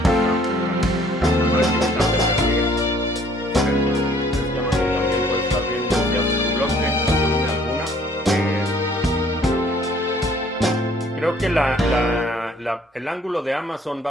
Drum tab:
CC |------------|------------|------------|------------|
RD |x-x-x-------|------------|------------|------------|
HH |------------|x-x-x-x-x-x-|x-x-x-x-x-x-|x-x-x-x-x-x-|
SD |------o-oooo|------o-----|------o-----|------o-----|
BD |o---o-------|o---------o-|o---o-------|o---------o-|

CC |------------|x-----------|
RD |------------|------------|
HH |x-x-x-x-x-x-|------------|
SD |------o-----|------------|
BD |o---o-------|o-----------|